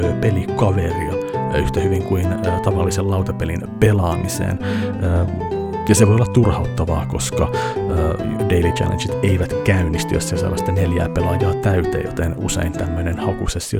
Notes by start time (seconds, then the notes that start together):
0.03 B2 G3 E4
0.24 F4
0.48 C3 G4
0.90 D3 A4
1.12 B4
1.33 C3 G3 A4
1.77 B2 G4
2.00 F4
2.24 A2 E4
2.47 A4
2.71 G2 G3 G4
3.19 B2
3.66 A2
4.11 B2 F4
4.24 E4
4.34 D4
4.48 C4
4.60 G2 B3
4.70 A3
4.82 B3
4.93 C4
5.04 F2 D4
5.16 E4
5.28 F4
5.40 A4
5.51 E2 G3 G4
5.73 A4
5.97 G2 B4
6.43 B2 C5
6.64 D5
6.87 C3 G3 C5
7.31 B2 B4
7.54 A4
7.76 G2 G4
7.97 F#4
8.19 A2 C4 E4
8.40 G4
8.63 B2 A4
9.08 C3 B4
9.28 C5
9.51 D3 D4 B4
9.93 E3 A4
10.14 C5
10.35 F#3 B4
10.57 A4
10.76 E3 B3 B4
11.20 C3 A4
11.41 G4
11.64 D3
11.84 F#4
12.06 C3 C4 E4
12.41 E3
12.51 D4
12.74 D3 C4 E4
13.12 A2
13.21 F#4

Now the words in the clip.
pelikaveria yhtä hyvin kuin tavallisen lautapelin pelaamiseen. Ja se voi olla turhauttavaa, koska daily challengeit eivät käynnisty, jos se saada sitä neljää pelaajaa täyteen, joten usein tämmöinen hakusessio